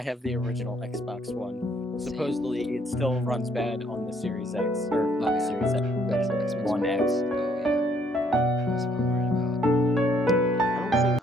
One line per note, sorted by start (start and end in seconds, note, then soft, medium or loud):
0.25 2.88 B2 soft
0.60 1.26 B3 soft
0.94 2.23 F#4 soft
1.28 1.92 B3 soft
1.62 2.89 F#3 soft
1.94 2.57 B3 soft
2.28 2.91 D4 soft
2.59 2.91 B3 soft
2.93 5.58 B2 soft
3.26 3.91 A3 soft
3.58 4.88 F#4 soft
3.92 4.55 A3 soft
4.23 5.58 F#3 soft
4.57 5.24 A3 soft
4.57 4.90 B4 medium
4.91 5.59 D4 soft
4.91 5.24 A4 medium
5.26 5.60 A3 soft
5.26 5.63 F#5 medium
5.61 8.29 B2 soft
5.61 6.95 G4 soft
5.61 6.15 E5 medium
5.96 7.29 G3 soft
6.13 6.31 D5 medium
6.30 6.97 B3 soft
6.30 6.83 C#5 medium
6.65 7.64 D4 soft
6.82 6.97 B4 medium
6.98 8.29 B3 soft
6.98 8.30 F#4 medium
6.98 7.34 D5 medium
7.31 7.67 C#5 medium
7.65 8.31 D4 soft
7.65 8.18 D5 medium
8.15 8.33 E5 medium
8.33 8.97 B2 soft
8.33 9.60 D5 medium
8.33 9.68 F#5 medium
8.67 9.30 F#3 soft
8.99 9.63 B2 soft
9.31 10.27 F#3 soft
9.63 10.90 B2 soft
9.63 10.90 D4 medium
9.63 9.94 A4 medium
9.97 10.30 C#5 medium
10.27 10.92 F#3 soft
10.27 10.61 B4 medium
10.60 10.94 A5 medium
10.92 11.19 B2 medium
10.92 11.19 D5 medium
10.92 11.19 G5 medium